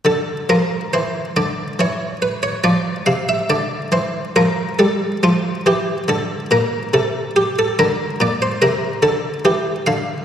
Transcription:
<<
  \new Staff \with { instrumentName = "Harpsichord" } { \time 3/4 \key d \minor \tempo 4 = 70 a'8 bes'8 c''8 d''8 cis''8 b'16 cis''16 | d''8 f''16 e''16 d''8 c''8 bes'8 a'8 | f'8 g'8 a'8 bes'8 a'8 g'16 a'16 | bes'8 d''16 c''16 bes'8 a'8 g'8 f''8 | }
  \new Staff \with { instrumentName = "Harpsichord" } { \clef bass \time 3/4 \key d \minor d8 f8 e8 d8 e4 | f8 c8 d8 e8 f8 g8 | f8 e8 d8 bes,8 c4 | d8 bes,8 c8 d8 e8 d8 | }
>>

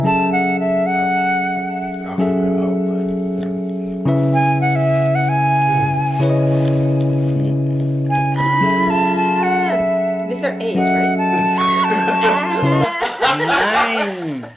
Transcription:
<<
  \new Staff \with { instrumentName = "Flute" } { \time 4/4 \key fis \dorian \tempo 4 = 112 a''8 fis''8 e''8 fis''2 r8 | r1 | gis''8 fis''16 e''8. fis''16 gis''4.~ gis''16 r8 | r2. gis''8 b''8~ |
b''8 a''8 a''8 fis''8 e''4 r4 | fis''8. a''8. cis'''8 a''4. r8 | }
  \new Staff \with { instrumentName = "Tine electric piano" } { \time 4/4 \key fis \dorian <fis cis' gis' a' e''>1 | <fis cis' gis' a' e''>2.~ <fis cis' gis' a' e''>8 <cis cis' e' b' e''>8~ | <cis cis' e' b' e''>2.~ <cis cis' e' b' e''>8 <cis cis' e' b' cis'' dis''>8~ | <cis cis' e' b' cis'' dis''>2.~ <cis cis' e' b' cis'' dis''>8 r8 |
<fis cis' gis' a' e''>1 | <fis cis' fis' a' dis'' e''>2.~ <fis cis' fis' a' dis'' e''>8 <cis cis' e' b' cis'' dis''>8 | }
>>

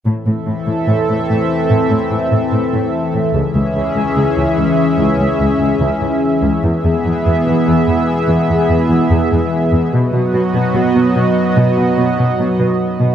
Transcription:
<<
  \new Staff \with { instrumentName = "Analog synth pad" } { \time 4/4 \key e \phrygian \tempo 4 = 73 <e c' a' e''>1 | <e cis' gis' e''>1 | <e b gis' e''>1 | <fis b fis' dis''>1 | }
  \new Staff \with { instrumentName = "Cello section" } { \clef bass \time 4/4 \key e \phrygian a,16 a,16 a,16 a,16 a,16 a,16 a,16 r16 a,16 a,16 a,16 a,16 a,16 a,16 r16 a,16 | cis,16 cis,16 cis,16 cis,16 cis,16 cis,16 cis,16 r16 cis,16 cis,16 cis,16 cis,16 cis,16 cis,16 r16 cis,16 | e,16 e,16 e,16 e,16 e,16 e,16 e,16 r16 e,16 e,16 e,16 e,16 e,16 e,16 r16 e,16 | b,16 b,16 b,16 b,16 b,16 b,16 b,16 r16 b,16 b,16 b,16 b,16 b,16 b,16 r16 b,16 | }
>>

